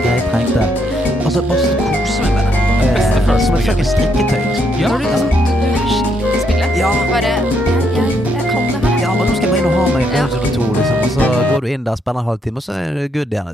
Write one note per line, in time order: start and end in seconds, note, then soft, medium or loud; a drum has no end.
0.00 0.56 D#2 medium
0.00 0.21 G#2 medium
0.00 0.28 F#3 medium
0.00 0.28 F#4 medium
0.00 0.22 F5 medium
0.00 short guiro medium
0.00 maracas soft
0.04 0.28 F#5 medium
0.17 0.48 F#2 medium
0.17 0.49 D#5 medium
0.17 high bongo medium
0.17 high conga soft
0.17 long guiro medium
0.17 claves medium
0.17 maracas medium
0.32 0.57 A#3 medium
0.32 0.57 A#4 medium
0.32 0.57 C#5 medium
0.32 high bongo soft
0.32 high conga soft
0.32 maracas soft
0.47 0.79 F2 medium
0.47 0.79 C#5 medium
0.47 high bongo medium
0.47 high conga medium
0.47 short guiro medium
0.47 maracas medium
0.61 1.02 G#1 medium
0.61 0.85 F#3 medium
0.61 0.85 F#4 medium
0.61 0.85 F#5 medium
0.61 high bongo soft
0.61 high conga soft
0.61 short guiro medium
0.61 claves medium
0.61 maracas soft
0.76 0.93 D#2 medium
0.76 0.93 C5 medium
0.76 high bongo medium
0.76 high conga soft
0.76 long guiro medium
0.76 maracas medium
0.90 1.21 F#2 medium
0.90 1.15 C4 medium
0.90 1.15 C5 medium
0.90 1.15 D#5 medium
0.90 1.21 D#5 medium
0.90 high bongo soft
0.90 high conga soft
0.90 maracas soft
1.05 1.73 C#2 medium
1.05 high bongo soft
1.05 low bongo medium
1.05 high conga medium
1.05 short guiro medium
1.05 claves medium
1.05 maracas medium
1.20 1.32 F3 medium
1.20 1.32 F4 medium
1.20 1.32 F5 medium
1.20 high conga medium
1.20 short guiro medium
1.20 maracas soft
1.34 1.59 F3 medium
1.34 1.59 F4 medium
1.34 1.59 F5 medium
1.34 high bongo medium
1.34 high conga soft
1.34 long guiro medium
1.34 maracas medium
1.49 1.80 F2 medium
1.49 1.80 C#5 medium
1.49 high bongo soft
1.49 high conga soft
1.49 maracas soft
1.63 1.77 G#3 medium
1.63 1.77 G#4 medium
1.63 1.77 A#4 medium
1.63 high bongo medium
1.63 high conga medium
1.63 short guiro medium
1.63 claves medium
1.63 maracas medium
1.78 2.20 G#1 medium
1.78 1.95 A#2 medium
1.78 2.03 G#3 medium
1.78 2.03 G#4 medium
1.78 2.03 A#4 medium
1.78 1.96 G5 loud
1.78 high conga medium
1.78 short guiro medium
1.78 maracas soft
1.93 2.25 G#2 medium
1.93 2.25 F5 medium
1.93 high bongo medium
1.93 high conga soft
1.93 long guiro medium
1.93 claves medium
1.93 maracas medium
2.08 2.33 G#3 medium
2.08 2.33 G#4 medium
2.08 2.33 A#4 medium
2.08 high bongo soft
2.08 high conga soft
2.08 maracas soft
2.23 2.91 G1 medium
2.23 2.52 A#2 medium
2.23 2.52 G5 loud
2.23 high bongo soft
2.23 low bongo medium
2.23 high conga medium
2.23 short guiro medium
2.23 maracas medium
2.38 2.62 F3 medium
2.38 2.62 F4 medium
2.38 2.63 F5 medium
2.38 high conga soft
2.38 short guiro medium
2.38 maracas soft
2.52 2.83 A2 medium
2.52 2.84 F5 medium
2.52 high bongo medium
2.52 high conga soft
2.52 long guiro medium
2.52 claves medium
2.52 maracas medium
2.67 2.92 A#3 medium
2.67 2.92 A#4 medium
2.67 2.92 D5 medium
2.67 high bongo soft
2.67 high conga soft
2.67 maracas soft
2.81 3.11 G2 medium
2.81 3.11 E5 medium
2.81 high bongo medium
2.81 high conga medium
2.81 short guiro medium
2.81 maracas medium
2.96 3.37 F#1 medium
2.96 3.21 F#3 medium
2.96 3.21 F#4 medium
2.96 3.21 F#5 medium
2.96 high bongo soft
2.96 high conga soft
2.96 short guiro medium
2.96 claves medium
2.96 maracas soft
3.11 3.18 F#2 medium
3.11 3.17 D#5 medium
3.11 high bongo medium
3.11 long guiro medium
3.11 maracas medium
3.26 3.53 A#2 medium
3.26 3.50 A#3 medium
3.26 3.50 A#4 medium
3.26 3.51 C#5 medium
3.26 3.54 F#5 medium
3.26 high bongo soft
3.26 high conga soft
3.26 maracas soft
3.40 4.08 F1 medium
3.40 high bongo soft
3.40 low bongo medium
3.40 high conga medium
3.40 short guiro medium
3.40 claves medium
3.40 maracas medium
3.55 3.67 F3 medium
3.55 3.67 F4 medium
3.55 3.68 F5 medium
3.55 high conga medium
3.55 short guiro medium
3.55 maracas soft
3.70 3.94 F3 medium
3.70 3.94 F4 medium
3.70 3.94 F5 medium
3.70 high bongo medium
3.70 high conga soft
3.70 long guiro medium
3.70 maracas medium
3.84 4.11 G2 medium
3.84 4.12 D#5 medium
3.84 high bongo soft
3.84 high conga soft
3.84 maracas soft
3.99 4.11 G#3 medium
3.99 4.12 G#4 medium
3.99 4.12 C5 medium
3.99 high bongo medium
3.99 high conga medium
3.99 short guiro medium
3.99 claves medium
3.99 maracas medium
4.14 4.55 C2 medium
4.14 4.30 C3 medium
4.14 4.38 G#3 medium
4.14 4.38 G#4 medium
4.14 4.39 C5 medium
4.14 4.31 G#5 medium
4.14 high bongo soft
4.14 high conga medium
4.14 short guiro medium
4.14 maracas soft
4.28 4.59 G#2 medium
4.28 4.60 F5 medium
4.28 high bongo medium
4.28 high conga soft
4.28 long guiro medium
4.28 claves medium
4.28 maracas medium
4.43 4.68 G#3 medium
4.43 4.68 G#4 medium
4.43 4.68 C5 medium
4.43 high bongo soft
4.43 high conga soft
4.43 maracas soft
4.58 5.26 A#1 medium
4.58 4.87 C3 medium
4.58 4.88 G5 medium
4.58 high bongo soft
4.58 low bongo medium
4.58 high conga medium
4.58 short guiro medium
4.58 maracas medium
4.73 4.97 F3 medium
4.73 4.97 F4 medium
4.73 4.97 F5 medium
4.73 short guiro medium
4.73 maracas soft
4.87 high bongo medium
4.87 high conga soft
4.87 long guiro medium
4.87 claves medium
4.87 maracas medium
5.02 5.34 G#2 medium
5.02 5.27 G#3 medium
5.02 5.27 G#4 medium
5.02 5.27 A#4 medium
5.02 5.34 D#5 medium
5.02 high bongo soft
5.02 high conga soft
5.02 maracas soft
5.16 high bongo medium
5.16 high conga medium
5.16 short guiro medium
5.16 maracas medium
5.31 5.72 D#2 medium
5.31 5.48 C3 medium
5.31 5.56 G3 medium
5.31 5.56 G4 medium
5.31 5.56 G5 medium
5.31 5.49 G#5 medium
5.31 high bongo soft
5.31 high conga soft
5.31 short guiro medium
5.31 claves medium
5.31 maracas soft
5.46 5.78 A#2 medium
5.46 5.78 G5 medium
5.46 high bongo medium
5.46 high conga soft
5.46 long guiro medium
5.46 maracas medium
5.61 5.85 A#3 medium
5.61 5.85 A#4 medium
5.61 5.85 C#5 medium
5.61 high bongo soft
5.61 high conga soft
5.61 maracas soft
5.75 6.43 G#1 medium
5.75 6.05 C#3 medium
5.75 6.06 A#5 medium
5.75 high bongo soft
5.75 low bongo medium
5.75 high conga medium
5.75 short guiro medium
5.75 claves medium
5.75 maracas medium
5.90 6.02 G#3 medium
5.90 6.02 G#4 medium
5.90 6.02 G#5 medium
5.90 high conga medium
5.90 short guiro medium
5.90 maracas soft
6.04 6.29 G#3 medium
6.04 6.29 G#4 medium
6.04 6.29 G#5 medium
6.04 high bongo medium
6.04 high conga soft
6.04 long guiro medium
6.04 maracas medium
6.19 6.44 D#2 medium
6.19 6.45 C5 medium
6.19 high bongo soft
6.19 high conga soft
6.19 maracas soft
6.33 6.47 C4 medium
6.33 6.47 C5 medium
6.33 6.47 D#5 medium
6.33 high bongo medium
6.33 high conga medium
6.33 short guiro medium
6.33 claves medium
6.33 maracas medium
6.43 6.51 G2 medium
6.43 6.52 E5 medium
6.48 6.90 D#2 medium
6.48 7.21 G#2 medium
6.48 6.73 C4 medium
6.48 6.74 C5 medium
6.48 6.74 D#5 medium
6.48 7.22 F5 loud
6.48 high bongo soft
6.48 high conga medium
6.48 short guiro medium
6.48 maracas soft
6.62 high bongo medium
6.62 high conga soft
6.62 long guiro medium
6.62 claves medium
6.62 maracas medium
6.77 7.03 C4 medium
6.77 7.03 C5 medium
6.77 7.03 D#5 medium
6.77 high bongo soft
6.77 high conga soft
6.77 maracas soft
6.92 7.61 C2 medium
6.92 high bongo soft
6.92 low bongo medium
6.92 high conga medium
6.92 short guiro medium
6.92 maracas medium
7.07 7.32 F#3 medium
7.07 7.32 F#4 medium
7.07 7.32 F#5 medium
7.07 high conga soft
7.07 short guiro medium
7.07 maracas soft
7.21 7.44 F#2 medium
7.21 7.45 D#5 medium
7.21 high bongo medium
7.21 high conga soft
7.21 long guiro medium
7.21 claves medium
7.21 maracas medium
7.36 7.61 A#3 medium
7.36 7.62 A#4 medium
7.36 7.62 C5 medium
7.36 high bongo medium
7.36 high conga soft
7.36 maracas soft
7.43 7.52 D#2 medium
7.43 7.52 C5 medium
7.50 7.83 D#2 medium
7.50 7.84 A#4 medium
7.50 low bongo medium
7.50 high conga medium
7.50 short guiro medium
7.50 maracas medium
7.65 8.07 F2 medium
7.65 7.90 F3 medium
7.65 7.91 F4 medium
7.65 7.91 F5 medium
7.65 low bongo medium
7.65 short guiro medium
7.65 claves medium
7.65 maracas soft
7.80 8.25 C2 medium
7.80 8.26 A4 medium
7.80 low bongo medium
7.80 high conga soft
7.80 long guiro medium
7.80 maracas medium
7.95 8.20 A3 medium
7.95 8.20 A4 medium
7.95 8.20 C5 medium
7.95 low bongo medium
7.95 high conga medium
7.95 maracas soft
8.05 low conga medium
8.10 8.78 A#1 medium
8.10 short guiro medium
8.10 claves medium
8.10 maracas medium
8.15 low conga medium
8.25 8.37 F3 medium
8.25 8.38 F4 medium
8.25 8.38 F5 medium
8.25 low bongo medium
8.25 low conga medium
8.25 short guiro medium
8.25 maracas soft
8.39 8.68 G#2 medium
8.39 8.52 F3 medium
8.39 8.52 F4 medium
8.39 8.52 F5 medium
8.39 8.68 F5 medium
8.39 high bongo medium
8.39 high conga soft
8.39 long guiro medium
8.39 maracas medium
8.53 8.78 G#3 medium
8.53 8.78 G#4 medium
8.53 8.78 A#4 medium
8.53 high conga soft
8.53 maracas soft
8.69 high bongo medium
8.69 high conga medium
8.69 short guiro medium
8.69 claves medium
8.69 maracas medium
8.83 9.24 A#2 medium
8.83 9.01 C3 medium
8.83 9.07 F3 medium
8.83 9.08 F4 medium
8.83 9.08 F5 medium
8.83 9.02 G#5 medium
8.83 high conga medium
8.83 short guiro medium
8.83 maracas soft
8.97 9.45 G#2 medium
8.97 9.45 F5 medium
8.97 high bongo medium
8.97 high conga soft
8.97 low conga medium
8.97 long guiro medium
8.97 claves medium
8.97 maracas medium
9.13 9.37 G#3 medium
9.13 9.38 G#4 medium
9.13 9.38 A#4 medium
9.13 high conga soft
9.13 low conga medium
9.13 maracas soft
9.27 9.95 D2 medium
9.27 high bongo medium
9.27 low bongo medium
9.27 high conga medium
9.27 short guiro medium
9.27 maracas medium
9.42 9.57 F2 medium
9.42 9.66 F3 medium
9.42 9.66 F4 medium
9.42 9.59 C#5 medium
9.42 9.67 F5 medium
9.42 high conga medium
9.42 short guiro medium
9.42 maracas soft
9.56 10.02 F2 medium
9.56 10.04 C5 medium
9.56 high bongo medium
9.56 long guiro medium
9.56 claves medium
9.56 maracas medium
9.72 9.96 F3 medium
9.72 9.96 F4 medium
9.72 9.96 F5 medium
9.72 high conga soft
9.72 maracas soft
9.86 high bongo medium
9.86 high conga medium
9.86 short guiro medium
9.86 maracas medium
10.00 10.42 G1 medium
10.00 10.30 D2 medium
10.00 10.25 B3 medium
10.00 10.26 B4 medium
10.00 10.31 B4 medium
10.00 10.26 D5 medium
10.00 high bongo soft
10.00 high conga soft
10.00 short guiro medium
10.00 claves medium
10.00 maracas soft
10.15 high bongo medium
10.15 high conga soft
10.15 long guiro medium
10.15 maracas medium
10.30 10.55 B3 medium
10.30 10.55 B4 medium
10.30 10.55 D5 medium
10.30 high bongo soft
10.30 high conga soft
10.30 maracas soft
10.44 11.13 C2 medium
10.44 high bongo medium
10.44 low bongo medium
10.44 high conga medium
10.44 short guiro medium
10.44 claves medium
10.44 maracas medium
10.60 10.72 G3 medium
10.60 10.72 G4 medium
10.60 10.72 A#4 medium
10.60 high bongo soft
10.60 high conga medium
10.60 short guiro medium
10.60 maracas soft
10.74 11.02 G2 medium
10.74 10.87 D#3 medium
10.74 10.87 D#4 medium
10.74 10.87 D#5 medium
10.74 11.03 D#5 loud
10.74 high bongo medium
10.74 high conga soft
10.74 long guiro medium
10.74 maracas medium
10.88 11.13 G3 medium
10.88 11.14 G4 medium
10.88 11.14 A#4 medium
10.88 high conga soft
10.88 maracas soft
11.03 high bongo medium
11.03 high conga medium
11.03 short guiro medium
11.03 claves medium
11.03 maracas medium
11.18 11.58 G2 medium
11.18 11.26 A#2 medium
11.18 11.43 D#3 medium
11.18 11.43 D#4 medium
11.18 11.43 D#5 medium
11.18 11.27 G5 loud
11.18 high conga medium
11.18 short guiro medium
11.18 maracas soft
11.33 11.58 G2 medium
11.33 11.58 D#5 loud
11.33 high bongo medium
11.33 high conga soft
11.33 low conga medium
11.33 long guiro medium
11.33 claves medium
11.33 maracas medium
11.48 11.58 G3 medium
11.48 11.58 G4 medium
11.48 11.58 A#4 medium
11.48 high conga soft
11.48 maracas soft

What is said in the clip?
greie jeg trengte. Altså, bare så kose meg med det. Den beste Eh, som et fuckings strikketøy, liksom. Ja, Når du, liksom, du, du hersker litt i spillet. Ja. Bare jeg, jeg, jeg kan det her, jeg. Ja, bare nå skal jeg bare inn og ha meg Ja. Dungeon ja. to, liksom. Og så går du inn der, spiller en halvtime, og så er det good igjen.